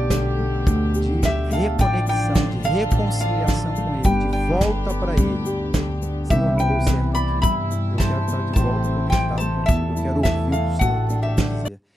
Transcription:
0.00 0.63 B1 medium
0.00 0.11 B2 medium
0.00 1.77 B2 medium
0.00 0.39 A3 medium
0.00 1.77 A3 medium
0.00 1.80 B3 medium
0.00 0.94 G4 medium
0.00 1.19 G4 medium
0.00 1.77 G4 medium
0.00 1.20 D5 loud
0.10 1.21 D3 medium
0.10 kick medium
0.10 snare loud
0.10 shaker loud
0.39 1.50 A3 medium
0.66 1.75 D2 loud
0.66 1.23 B2 medium
0.66 kick loud
0.66 shaker loud
0.94 1.76 G4 medium
0.94 shaker medium
1.22 2.34 D3 medium
1.22 1.50 G4 medium
1.22 1.52 E5 loud
1.22 kick medium
1.22 snare medium
1.22 shaker medium
1.51 1.76 A3 medium
1.51 1.78 A4 medium
1.51 1.80 F5 medium
1.51 shaker medium
1.78 2.88 A1 medium
1.78 2.35 A2 medium
1.78 4.02 F3 medium
1.78 4.02 D4 medium
1.78 4.02 F4 medium
1.78 3.19 F4 medium
1.78 2.06 D5 medium
1.78 2.08 G5 loud
1.78 kick loud
1.78 shaker loud
2.07 4.01 D4 medium
2.07 2.50 D5 medium
2.07 2.65 G5 loud
2.07 shaker medium
2.35 3.47 D3 medium
2.35 kick medium
2.35 snare loud
2.35 shaker medium
2.63 3.76 A3 medium
2.63 3.17 A4 medium
2.63 3.19 F5 loud
2.63 shaker medium
2.91 4.01 A1 medium
2.91 3.48 A2 medium
2.91 kick medium
2.91 shaker medium
3.20 4.02 F4 medium
3.20 4.01 A4 medium
3.20 4.05 F5 loud
3.20 shaker medium
3.48 4.60 D3 medium
3.48 kick medium
3.48 snare medium
3.48 shaker loud
3.76 4.02 A3 medium
3.76 shaker medium
4.04 5.14 G1 medium
4.04 5.17 G2 medium
4.04 6.28 D3 medium
4.04 6.28 G4 medium
4.04 5.45 G4 medium
4.04 4.31 B4 medium
4.04 4.31 G5 medium
4.04 kick loud
4.04 shaker loud
4.33 6.27 D4 medium
4.33 5.99 B4 medium
4.33 5.98 G5 loud
4.61 5.73 D3 medium
4.61 kick medium
4.61 snare loud
4.61 shaker medium
4.89 6.01 B3 medium
4.89 shaker medium
5.17 6.26 D2 loud
5.17 6.27 G2 medium
5.17 kick loud
5.17 shaker medium
5.46 6.27 G4 medium
5.46 shaker medium
5.74 6.30 D3 medium
5.74 kick medium
5.74 snare loud
5.74 shaker medium
6.02 6.27 B3 medium
6.02 shaker medium
6.29 7.39 C2 medium
6.29 10.77 C3 medium
6.29 6.87 C3 medium
6.29 6.86 E3 medium
6.29 7.14 B3 medium
6.29 6.59 C4 medium
6.29 10.77 E4 medium
6.29 6.56 G4 medium
6.29 6.59 E5 medium
6.29 kick medium
6.29 shaker medium
6.33 7.70 E4 medium
6.56 8.53 C4 medium
6.56 7.10 B4 medium
6.56 7.17 G5 loud
6.56 shaker medium
6.86 7.97 E3 medium
6.86 kick medium
6.86 snare loud
6.86 shaker medium
7.13 8.26 B3 medium
7.13 7.40 D5 medium
7.13 7.40 B5 loud
7.13 shaker medium
7.42 8.53 G2 medium
7.42 8.52 G2 loud
7.42 7.95 E5 medium
7.42 7.98 B5 loud
7.42 kick loud
7.42 shaker medium
7.71 8.56 E4 medium
7.71 shaker medium
7.98 8.52 E3 medium
7.98 8.51 C5 medium
7.98 8.52 A5 loud
7.98 kick medium
7.98 snare medium
7.98 shaker loud
8.28 8.52 B3 medium
8.28 shaker medium
8.53 9.65 A1 medium
8.53 9.68 A2 medium
8.53 9.12 E3 medium
8.53 11.68 A3 medium
8.53 9.41 A3 medium
8.53 8.83 C4 medium
8.53 9.08 C5 medium
8.53 9.09 A5 medium
8.53 kick medium
8.53 shaker medium
8.58 9.96 E4 medium
8.84 10.78 C4 medium
8.84 shaker medium
9.10 10.23 E3 medium
9.10 9.37 C5 medium
9.10 9.37 G5 loud
9.10 kick medium
9.10 snare medium
9.10 shaker medium
9.38 10.52 A3 medium
9.38 9.66 C5 medium
9.38 9.68 A5 medium
9.38 shaker medium
9.66 10.81 E2 medium
9.66 10.78 E2 loud
9.66 10.20 A4 medium
9.66 10.22 E5 loud
9.66 kick loud
9.66 shaker loud
9.96 10.81 E4 medium
9.96 shaker medium
10.22 10.78 E3 medium
10.22 10.50 A4 medium
10.22 10.50 E5 medium
10.22 kick medium
10.22 snare loud
10.22 shaker loud
10.51 10.78 A3 medium
10.51 10.78 A4 medium
10.51 10.79 F5 medium
10.51 shaker medium
10.79 11.68 A1 loud
10.79 11.38 A2 medium
10.79 11.68 D3 medium
10.79 11.68 F#4 medium
10.79 11.19 A4 medium
10.79 11.22 F#5 medium
10.79 11.68 F#5 medium
10.79 kick loud
10.79 shaker medium
11.10 11.68 D4 medium
11.10 shaker medium
11.22 11.62 G4 medium
11.22 11.63 E5 medium
11.37 11.68 D3 medium
11.37 kick medium
11.37 snare loud
11.37 shaker medium
11.64 11.68 F#4 medium

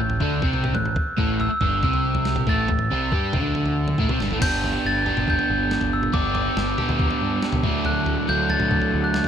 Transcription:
0.00 0.19 A1 medium
0.00 0.17 A2 medium
0.00 0.29 G6 medium
0.10 floor tom medium
0.20 0.41 D2 medium
0.20 0.41 D3 medium
0.20 0.42 D4 medium
0.20 kick medium
0.20 floor tom medium
0.42 0.73 C2 medium
0.42 0.74 C3 medium
0.42 0.75 C4 medium
0.42 kick loud
0.42 floor tom medium
0.53 mid tom medium
0.64 floor tom medium
0.64 mid tom medium
0.75 0.95 A1 medium
0.75 0.92 A2 medium
0.75 1.42 F#6 medium
0.75 floor tom medium
0.85 mid tom medium
0.96 kick loud
0.96 floor tom medium
1.17 1.48 A1 medium
1.17 1.49 A2 medium
1.17 1.50 A3 medium
1.17 kick loud
1.40 1.83 E6 medium
1.40 floor tom medium
1.50 muted overdriven electric guitar stroke medium
1.50 muted picked electric bass stroke soft
1.61 1.82 G1 medium
1.61 1.82 G2 medium
1.61 1.83 G3 medium
1.61 kick medium
1.61 floor tom medium
1.83 2.44 C2 medium
1.83 2.47 C3 medium
1.83 2.47 C4 medium
1.83 2.51 E6 medium
1.83 kick loud
1.83 floor tom medium
1.93 floor tom medium
2.15 floor tom medium
2.25 snare medium
2.36 floor tom medium
2.36 mid tom medium
2.47 2.68 A1 medium
2.47 2.68 A2 medium
2.47 2.69 A3 loud
2.47 3.96 A6 medium
2.47 kick medium
2.47 floor tom medium
2.68 2.89 A1 medium
2.68 2.87 A2 medium
2.68 kick medium
2.68 floor tom medium
2.79 floor tom medium
2.91 3.11 C2 medium
2.91 3.12 C3 medium
2.91 3.12 C4 loud
3.12 3.32 G2 medium
3.12 3.33 G3 medium
3.12 3.34 G4 loud
3.12 kick loud
3.33 3.95 D2 medium
3.33 3.98 D3 medium
3.33 3.99 D4 loud
3.33 kick loud
3.33 floor tom medium
3.33 mid tom medium
3.55 floor tom medium
3.66 floor tom medium
3.88 floor tom medium
3.98 4.09 A1 medium
3.98 4.09 A2 medium
3.98 4.09 A3 medium
3.98 kick medium
3.98 mid tom medium
4.09 4.20 C2 medium
4.09 4.19 C3 medium
4.09 4.20 C4 loud
4.09 floor tom medium
4.09 mid tom medium
4.20 4.30 G1 medium
4.20 4.30 G2 medium
4.20 4.31 G3 medium
4.20 snare medium
4.30 4.41 A1 medium
4.30 4.41 A2 medium
4.30 4.39 A3 loud
4.30 floor tom medium
4.40 4.77 G1 medium
4.40 5.09 B3 medium
4.40 5.07 D4 loud
4.40 5.05 G4 medium
4.40 4.86 G6 loud
4.40 kick loud
4.40 floor tom medium
4.40 crash loud
4.64 floor tom medium
4.85 5.11 G1 medium
4.85 5.26 A6 loud
5.06 6.11 B3 medium
5.06 6.14 D4 medium
5.06 6.12 G4 medium
5.06 floor tom medium
5.17 5.35 G1 medium
5.17 mid tom medium
5.28 5.95 G6 loud
5.28 kick loud
5.39 floor tom medium
5.50 5.76 G1 medium
5.71 snare medium
5.81 6.08 G1 medium
5.81 floor tom medium
5.93 6.13 E6 medium
6.03 mid tom medium
6.12 6.49 G1 loud
6.12 6.76 B3 medium
6.12 6.79 D4 loud
6.12 6.76 G4 medium
6.12 6.33 D6 medium
6.12 kick loud
6.12 floor tom medium
6.35 6.96 D6 medium
6.35 floor tom medium
6.57 6.74 G1 medium
6.57 snare medium
6.77 7.64 B3 medium
6.77 7.64 D4 medium
6.77 7.63 G4 medium
6.77 floor tom medium
6.77 mid tom medium
6.89 7.07 D2 medium
6.89 mid tom medium
6.99 kick loud
7.11 floor tom medium
7.21 7.39 G2 medium
7.43 snare medium
7.53 7.62 C#2 medium
7.53 floor tom medium
7.53 mid tom medium
7.64 8.16 D2 loud
7.64 8.27 F#3 medium
7.64 8.28 A3 loud
7.64 8.29 D4 loud
7.64 kick loud
7.85 9.28 E4 medium
7.85 9.28 A4 medium
7.85 9.28 D5 medium
7.85 9.28 F#5 medium
7.85 8.30 F#6 medium
7.85 floor tom medium
8.06 floor tom medium
8.28 8.55 D2 medium
8.28 9.28 F#3 medium
8.28 9.28 A3 medium
8.28 9.28 D4 medium
8.28 8.49 G6 loud
8.50 9.05 A6 loud
8.50 floor tom medium
8.60 8.79 D2 medium
8.60 mid tom medium
8.71 kick loud
8.82 floor tom medium
8.94 9.20 D2 medium
9.04 9.28 F#6 medium
9.14 snare medium
9.24 floor tom medium

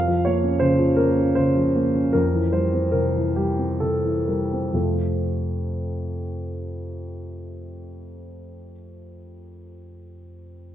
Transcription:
0.00 2.10 F2 soft
0.00 0.24 F5 medium
0.08 0.36 F3 soft
0.25 0.54 A#3 soft
0.25 0.61 C#5 medium
0.44 0.72 C#4 soft
0.60 0.90 C#3 soft
0.60 0.97 C5 medium
0.78 1.09 F3 soft
0.96 1.28 A#3 soft
0.96 1.36 A#4 medium
1.17 1.48 C#4 soft
1.35 1.67 C#3 soft
1.35 2.13 C5 medium
1.56 1.87 F3 soft
1.75 2.06 A#3 soft
1.95 2.14 C#4 soft
2.13 4.72 F2 soft
2.13 2.53 A#4 medium
2.34 2.66 E3 soft
2.53 2.86 G3 soft
2.53 2.94 C5 medium
2.73 3.07 C4 soft
2.92 3.28 C3 soft
2.92 3.36 A#4 medium
3.16 3.50 E3 soft
3.36 3.72 G3 soft
3.36 3.81 G4 soft
3.59 3.96 C4 soft
3.80 4.19 C3 soft
3.80 4.29 A4 soft
4.04 4.44 E3 soft
4.28 4.66 G3 soft
4.28 4.75 A#4 soft
4.53 4.73 C4 soft
4.73 8.72 F2 soft
4.73 8.72 C3 soft
4.73 8.72 A3 soft
4.73 8.73 C4 soft
4.73 8.72 F4 soft

